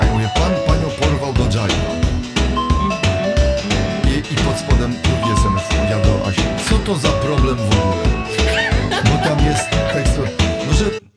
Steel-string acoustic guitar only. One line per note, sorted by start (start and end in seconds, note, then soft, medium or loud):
0.03 0.67 A2 medium
0.35 0.55 E3 loud
0.35 0.55 G3 medium
0.35 0.55 C#4 medium
0.35 0.54 E4 loud
0.55 0.69 C#4 soft
0.55 0.68 E4 medium
0.69 1.01 G2 medium
1.03 1.35 F#2 medium
1.36 2.00 E2 medium
1.69 1.89 D3 medium
1.69 1.89 G#3 loud
1.69 1.89 B3 medium
1.69 1.88 E4 medium
1.89 2.03 B3 medium
1.89 2.02 E4 medium
2.03 2.67 B2 medium
2.36 2.56 D3 medium
2.36 2.56 G#3 medium
2.36 2.56 B3 medium
2.36 2.55 E4 medium
2.56 2.70 B3 medium
2.56 2.69 E4 medium
2.70 3.02 D3 medium
3.03 3.22 D3 loud
3.03 3.23 A3 loud
3.03 3.23 C4 loud
3.03 3.23 F#4 medium
3.24 3.37 C4 soft
3.24 3.37 F#4 medium
3.37 4.01 A2 medium
3.70 4.02 D3 loud
3.70 4.03 A3 medium
3.70 4.03 C4 medium
3.70 4.03 F#4 loud
4.04 4.68 A2 medium
4.37 4.56 E3 loud
4.37 4.56 G3 loud
4.37 4.57 C#4 loud
4.37 4.56 E4 loud
4.57 4.71 C#4 medium
4.57 4.70 E4 medium
4.71 5.35 E2 loud
5.03 5.23 E3 loud
5.03 5.23 G3 medium
5.03 5.23 C#4 loud
5.03 5.22 E4 medium
5.23 5.37 C#4 medium
5.23 5.37 E4 medium
5.37 6.01 A2 loud
5.70 6.03 E3 loud
5.70 6.03 G3 medium
5.70 6.03 C#4 loud
5.70 6.04 E4 medium
6.04 6.68 E2 medium
6.37 6.70 E3 medium
6.37 6.70 G3 medium
6.37 6.70 C#4 medium
6.37 6.70 E4 loud
6.71 7.35 A2 medium
7.04 7.36 E3 medium
7.04 7.36 G3 medium
7.04 7.37 C#4 medium
7.04 7.37 E4 medium
7.38 8.02 E2 medium
7.71 7.90 E3 medium
7.71 7.91 G3 loud
7.71 7.91 C#4 medium
7.71 7.90 E4 medium
7.91 8.05 C#4 soft
7.91 8.04 E4 medium
8.05 8.69 A2 loud
8.38 8.57 E3 medium
8.38 8.58 G3 medium
8.38 8.58 C#4 loud
8.38 8.57 E4 loud
8.58 8.72 C#4 medium
8.58 8.71 E4 medium
8.71 9.36 E2 loud
9.05 9.24 E3 medium
9.05 9.24 G3 loud
9.05 9.25 C#4 medium
9.05 9.23 E4 loud
9.24 9.39 C#4 medium
9.24 9.38 E4 medium
9.39 10.03 A2 loud
9.72 9.91 E3 medium
9.72 9.91 G3 medium
9.72 9.91 C#4 medium
9.72 9.91 E4 loud
9.92 10.06 C#4 soft
9.92 10.05 E4 medium
10.06 10.70 E2 loud
10.39 10.58 E3 medium
10.39 10.58 G3 medium
10.39 10.59 C#4 loud
10.39 10.58 E4 loud
10.59 10.73 C#4 medium
10.59 10.72 E4 medium
10.73 10.99 A2 medium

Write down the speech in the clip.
A ja mówię, pan panią porwał do Jive'a. Mhm, mhm. I, I pod spodem drugi SMS, ja do Asi. Co to za problem w ogóle? Bo tam jest tekst, no że,